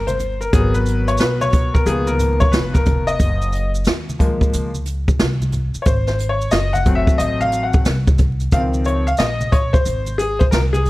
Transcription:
Already playing: G1
0.07 C5, closed hi-hat, high conga, maracas
0.20 closed hi-hat, low conga, maracas
0.41 A#4, maracas
0.53 G#1 F#3 B3 G#4 A#4, kick, closed hi-hat, maracas
0.74 B4, maracas
0.86 closed hi-hat, maracas
1.08 C#5, closed hi-hat, maracas
1.18 B1 B4, snare, closed hi-hat, maracas
1.41 C#5, high conga, maracas
1.53 kick, closed hi-hat, low conga, maracas
1.74 A#4, kick, maracas
1.86 C#2 D#3 F3 A#3 B3 G#4, closed hi-hat, maracas
2.07 A#4, high conga, maracas
2.19 closed hi-hat, low conga, maracas
2.40 C#5, kick, high conga, maracas
2.52 F1 B4, snare, closed hi-hat, maracas
2.74 A#4, kick, high conga, maracas
2.86 kick, closed hi-hat, low conga, maracas
3.07 D#5, maracas
3.20 F#1, kick, closed hi-hat, maracas
3.42 maracas
3.52 closed hi-hat, maracas
3.75 maracas
3.85 D#2, snare, closed hi-hat, maracas
4.09 high conga, maracas
4.19 F3 G#3 A#3, kick, closed hi-hat, low conga, maracas
4.41 muted upright bass stroke, kick, maracas
4.53 C#2, closed hi-hat, maracas
4.75 high conga, maracas
4.86 closed hi-hat, maracas
5.08 kick, high conga, maracas
5.19 C2, snare, closed hi-hat, maracas
5.42 high conga, maracas
5.52 closed hi-hat, low conga, maracas
5.74 muted upright bass stroke, maracas
5.82 C#5, closed hi-hat
5.86 G#1 C5, kick, maracas
6.07 C5, snare, maracas
6.19 closed hi-hat, maracas
6.29 C#5
6.41 maracas
6.51 F#1 D#5, snare, closed hi-hat, maracas
6.73 F#5, high conga, maracas
6.86 F#3 A3 C4, kick, closed hi-hat, low conga, maracas
6.95 E5
7.07 muted upright bass stroke, kick, maracas
7.18 A1 D#5, closed hi-hat, maracas
7.41 F5, high conga, maracas
7.52 closed hi-hat, maracas
7.63 F#5
7.73 kick, high conga, maracas
7.85 C2, snare, closed hi-hat, maracas
8.07 kick, high conga, maracas
8.18 kick, closed hi-hat, low conga, maracas
8.40 closed hi-hat, maracas
8.52 C#2 D#3 F3 C4 F5, kick, closed hi-hat, maracas
8.74 maracas
8.85 C#5, closed hi-hat, maracas
9.07 F5, maracas
9.17 A#1 D#5, snare, closed hi-hat, maracas
9.41 high conga, maracas
9.52 C#5, kick, closed hi-hat, low conga, maracas
9.73 C5, muted upright bass stroke, kick, maracas
9.86 G#1, closed hi-hat, maracas
10.07 high conga, maracas
10.18 G#4, closed hi-hat, maracas
10.39 C5, kick, high conga, maracas
10.51 C2 A#4, snare, closed hi-hat, maracas
10.73 G#4, closed hi-hat, high conga, maracas
10.86 closed hi-hat, low conga, maracas

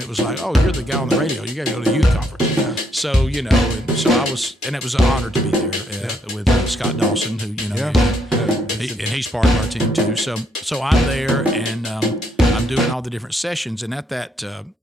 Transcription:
0.00 closed hi-hat
0.17 closed hi-hat, high bongo
0.37 closed hi-hat
0.55 kick, cross-stick, closed hi-hat, high bongo
0.74 closed hi-hat
0.92 closed hi-hat, low bongo
1.11 cross-stick, closed hi-hat, high bongo
1.29 closed hi-hat
1.47 closed hi-hat
1.66 closed hi-hat, high bongo
1.85 closed hi-hat, high bongo
2.03 kick, cross-stick, closed hi-hat
2.22 closed hi-hat
2.40 open hi-hat, low bongo
2.57 closed hi-hat, high bongo
2.77 closed hi-hat
2.97 closed hi-hat
3.14 kick, closed hi-hat
3.34 closed hi-hat
3.51 kick, snare, closed hi-hat
3.70 closed hi-hat
3.88 open hi-hat, low bongo
4.06 snare, closed hi-hat, high bongo
4.26 closed hi-hat
4.43 closed hi-hat
4.62 closed hi-hat
4.81 closed hi-hat
4.99 kick, snare, closed hi-hat
5.17 closed hi-hat
5.35 closed hi-hat, low bongo
5.53 closed hi-hat, high bongo
5.73 closed hi-hat
5.92 closed hi-hat
6.09 closed hi-hat
6.29 closed hi-hat
6.47 kick, snare, closed hi-hat
6.66 closed hi-hat
6.84 closed hi-hat, low bongo
7.02 closed hi-hat, high bongo
7.21 closed hi-hat
7.39 closed hi-hat
7.58 closed hi-hat
7.77 closed hi-hat
7.95 kick, snare, closed hi-hat
8.13 closed hi-hat
8.32 closed hi-hat, low bongo
8.49 closed hi-hat, high bongo
8.69 closed hi-hat
8.89 closed hi-hat
9.06 closed hi-hat
9.26 closed hi-hat
9.43 kick, snare, closed hi-hat
9.63 closed hi-hat
9.80 closed hi-hat, low bongo
9.98 closed hi-hat, high bongo
10.18 closed hi-hat
10.36 closed hi-hat
10.55 closed hi-hat
10.74 closed hi-hat
10.92 kick, snare, closed hi-hat
11.11 closed hi-hat
11.28 closed hi-hat, low bongo
11.46 closed hi-hat, high bongo
11.66 closed hi-hat
11.85 closed hi-hat
12.02 closed hi-hat, high bongo
12.22 closed hi-hat
12.39 kick, snare, closed hi-hat, high bongo
12.59 closed hi-hat
12.76 snare, closed hi-hat, low bongo

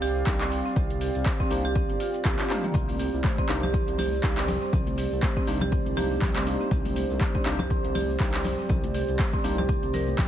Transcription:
Already playing: C2 C4 G4 D5 F5
0.02 G4, open hi-hat, shaker
0.15 shaker
0.27 C2 G3 A#3 D4 D#4 G4 C5, kick, clap, closed hi-hat, shaker
0.41 C4, clap, closed hi-hat, shaker
0.51 open hi-hat, shaker
0.66 C4, shaker
0.76 C2 C4, kick, closed hi-hat, shaker
0.90 closed hi-hat, shaker
1.01 G4, open hi-hat, shaker
1.15 C2, closed hi-hat, shaker
1.26 C5, kick, clap, closed hi-hat, shaker
1.40 C4, kick, closed hi-hat, shaker
1.51 C2 A#3 D4 D#4 G4 C5, open hi-hat, shaker
1.65 G4, closed hi-hat, shaker
1.75 C4, kick, closed hi-hat, shaker
1.89 G1, closed hi-hat, shaker
2.00 F4, open hi-hat, shaker
2.14 closed hi-hat, shaker
2.25 C2 G4, kick, clap, open hi-hat, high tom, shaker
2.39 F4, clap, closed hi-hat, high tom, shaker
2.50 A#3 D4 D#4 G4 C5, clap, open hi-hat, mid tom, shaker
2.64 A#3, closed hi-hat, mid tom, shaker
2.74 C2 C4 C5, kick, closed hi-hat, low conga, shaker
2.89 open hi-hat, high conga, shaker
2.99 G4, open hi-hat, shaker
3.14 C2, shaker
3.24 C5, kick, clap, closed hi-hat, high conga, shaker
3.38 C4, kick, closed hi-hat, shaker
3.49 C2 A#3 D4 D#4 G4 C5, clap, open hi-hat, shaker
3.63 G4, closed hi-hat, low conga, shaker
3.73 C4, kick, closed hi-hat, shaker
3.88 C2, closed hi-hat, shaker
3.98 G4, open hi-hat, high conga, low conga, shaker
4.13 shaker
4.23 C2 G3 A#3 D4 D#4 G4 C5, kick, clap, closed hi-hat, shaker
4.37 C4, clap, closed hi-hat, shaker
4.48 open hi-hat, low conga, shaker
4.62 C4, shaker
4.73 C2 C4, kick, closed hi-hat, low conga, shaker
4.87 closed hi-hat, high conga, shaker
4.98 G4, open hi-hat, shaker
5.11 C2, shaker
5.22 C5, kick, clap, closed hi-hat, high conga, shaker
5.37 C4, kick, closed hi-hat, shaker
5.47 C2 A#3 D4 D#4 G4 C5, open hi-hat, shaker
5.61 G4, closed hi-hat, low conga, shaker
5.72 C4, kick, closed hi-hat, high conga, shaker
5.86 C2, closed hi-hat, shaker
5.97 A#3 D4 D#4 G4 C5, open hi-hat, low conga, shaker
6.11 high conga, shaker
6.21 C2 G3, kick, clap, open hi-hat, low conga, shaker
6.35 C4, clap, closed hi-hat, high conga, shaker
6.46 A#3 D4 D#4 G4 C5, open hi-hat, shaker
6.61 C4, shaker
6.71 C2 C4, kick, closed hi-hat, low conga, shaker
6.85 open hi-hat, high conga, shaker
6.96 G4, open hi-hat, shaker
7.10 C2, shaker
7.21 C5, kick, clap, closed hi-hat, high conga, shaker
7.35 C4, kick, closed hi-hat, shaker
7.46 C2 A#3 D4 D#4 G4 C5, clap, open hi-hat, shaker
7.59 G4, closed hi-hat, low conga, shaker
7.70 C4, kick, closed hi-hat, shaker
7.85 C2, closed hi-hat, shaker
7.95 G4, open hi-hat, high conga, low conga, shaker
8.09 shaker
8.19 C2 G3 A#3 D4 D#4 G4 C5, kick, clap, closed hi-hat, shaker
8.34 C4, clap, closed hi-hat, shaker
8.44 open hi-hat, low conga, shaker
8.59 C4, shaker
8.69 C2 C4, kick, closed hi-hat, low conga, shaker
8.83 closed hi-hat, high conga, shaker
8.94 G4, open hi-hat, shaker
9.08 C2, closed hi-hat, shaker
9.18 C5, kick, clap, closed hi-hat, high conga, shaker
9.33 C4, kick, closed hi-hat, shaker
9.44 C2 A#3 D4 D#4 G4 C5, open hi-hat, shaker
9.58 G4, closed hi-hat, low conga, shaker
9.69 C4, kick, closed hi-hat, high conga, shaker
9.83 C2, closed hi-hat, shaker
9.94 A#4, open hi-hat, low conga, shaker
10.08 high conga, shaker
10.19 G1 G3, kick, clap, open hi-hat, low conga, shaker

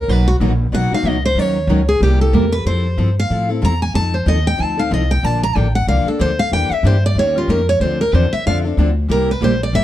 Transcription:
0.08 B1 B2 D#3 F#3 A#3 B3 D#4 F#4 A#4 B4
0.28 F#4
0.40 A#1 B2 D#3 F#3 A#3 B3 D#4 F#4 A#4
0.72 B1 B2 D#3 F#3 A#3 B3 D#4 F#4 A#4 F#5
0.91 A#3 D#4 F#4 F5, muted upright bass stroke
1.03 C#2 B2 D#3 F#3 A#3 B3 D#4 F#4 A#4
1.08 D#5
1.26 C5
1.35 D#2 D#3 F#3 C#4 D#4 A#4 C#5
1.67 C#2 D#3 F#3 C#4 D#4 A#4
1.89 G#4
2.00 C2 C3 G3 A#3 E4 G4
2.21 A#3 E4 G4 A4
2.33 E2 C3 G3 A#3 E4 G4 A#4
2.52 B4
2.65 F2 F3 C4 E4 A4 C5
2.98 G2 F3 C4 E4 A4
3.20 F5
3.30 A2 F3 C4 E4 A4
3.49 C4 E4 A4
3.61 E2 F3 C4 E4 A4 A#5
3.82 G#5
3.94 F2 F3 C4 D#4 A4 A5
4.14 C5
4.26 D#2 F3 C4 D#4 A4 D#5
4.47 G5
4.58 D2 F3 C4 D#4 A4
4.63 A5
4.77 C4 D#4 A4 F5
4.91 C2 F3 C4 D#4 A4 D#5
5.11 G5
5.23 A#1 D3 F3 A#3 D4 A4 A5
5.43 A#5
5.55 A1 D3 F3 A#3 D4 A4 G5
5.75 F#5
5.87 C2 D3 F3 A#3 D4 A4 F5
6.05 A#3 D4 A4, muted upright bass stroke
6.19 D2 D3 F3 A#3 D4 A4 C5
6.39 F5
6.52 E2 E3 A#3 D4 G4 G5
6.70 E5, muted upright bass stroke
6.83 G2 E3 A#3 D4 G4 C5
7.06 D5
7.15 D#2 D#3 A#3 C#4 G4 A#4 C#5
7.36 C#4 F4 G4 A#4
7.48 F2 D#3 A#3 C#4 G4 A#4
7.69 C#5
7.80 D2 D3 F3 C4 D4 A4 C5
8.01 A#4
8.13 E2 D3 F3 C4 D4 A4 C5
8.33 E5, muted upright bass stroke
8.46 F2 D3 F3 C4 D4 A4 F5
8.65 C4 D4 A4
8.77 D2 D3 F3 C4 D4 A4
9.08 C2 C3 G3 A#3 E4 G4 A#4
9.31 B4
9.41 A#1 C3 G3 A#3 E4 G4 C5
9.63 D5
9.73 G1 C3 G3 A#3 E4 G4 E5

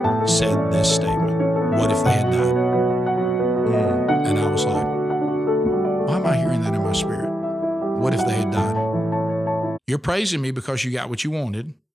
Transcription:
0.04 A2 A5
0.20 A4
0.27 E3
0.39 C#5
0.52 C#4 D5
0.72 E3 C#5
0.90 A4
1.07 A5
1.17 E3
1.22 A4
1.39 C#4 C#5
1.56 A4
1.61 B3
1.72 E5
1.82 C#4
1.90 A4
2.06 B2 F#5
2.23 F#4
2.28 F#3
2.39 B4
2.51 B3
2.56 C#5
2.72 F#3 B4
2.90 F#4
3.06 F#5
3.17 F#3
3.22 F#4
3.40 B3 B4
3.56 F#4
3.64 A3
3.73 D#5
3.85 B3
3.91 F#4
4.08 D3 F#5
4.25 F#4
4.30 D4
4.42 A4
4.54 A3 B4
4.74 D4 A4
4.93 F#4
5.10 F#5
5.21 D4
5.28 F#4
5.47 A3 A4
5.66 F#4
5.72 G3
5.85 D5
5.99 A3
6.06 F#4
6.24 E3 E5
6.45 E4
6.66 G4
6.79 G3
6.84 A4
7.03 G4
7.22 E4
7.43 E5
7.62 E4
7.81 G3 G4
8.01 E4
8.07 F#3
8.19 F#5
8.31 G3
8.38 E4
8.56 A2 A5
8.76 C#5 A5
8.93 E3 E4
9.12 C#5 A5
9.29 C#5
9.46 C#5 A5
9.63 E4

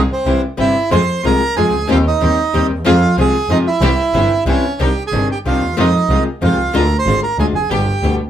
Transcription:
0.12 C4 C5
0.25 C2 C3 E3 G3 C4 E4 G4
0.57 G1 C3 E3 G3 C4 E4 G4 E5
0.90 F2 C3 F3 G#3 C4 F4 G#4 C5 C6
1.23 C2 C3 F3 G#3 C4 F4 G#4 A#4 A#5
1.56 F2 C3 F3 G#3 C4 F4 G#4 G#5
1.74 C#2
1.87 D#2 D#3 G3 C4 D#4 F4 G4 F5
2.07 D#4 D#5
2.21 D#2 D#3 G3 C4 D#4 G4
2.53 D#2 D#3 G3 C4 D#4 G4
2.70 D#2
2.85 F2 C3 F3 G#3 C4 F4 G#4 F5
3.16 C2 C3 F3 G#3 C4 F4 G#4
3.20 G#5
3.49 F2 C3 F3 G#3 C4 D#4 F4 G#4 D#5
3.67 E4 E5
3.81 C2 C3 E3 G3 C4 E4 G4
4.14 G1 C3 E3 G3 C4 E4 G4
4.46 C2 C3 E3 G3 C4 C#4 E4 G4 C#5
4.79 C2 C3 D#3 G3 C4 D4 D#4 G4 G5
5.07 G#4 G#5
5.12 G1 C3 D#3 G3 C4 D4 D#4 G4
5.32 G4 G5
5.45 C2 C3 D#3 G3 C4 D4 D#4 F4 G4 F5
5.62 D#2
5.77 F2 C3 D#3 G#3 C4 D#4 F4 D#5
6.09 C2 C3 D#3 G#3 C4 D#4 F4
6.41 F2 C3 D#3 G#3 C4 D#4 F4 F5
6.58 C2
6.73 D2 D3 G#3 D4 F4 A#4 A#5
6.99 C5 C6
7.05 G#1 D3 G#3 D4 F4
7.23 A#4 A#5
7.38 D2 D3 G#3 D4 F4 G#4 G#5
7.53 F1 G#4 G#5
7.70 G1 B2 D3 G3 B3 D4 G4 G5
8.01 D2 B2 D3 G3 B3 D4 G4

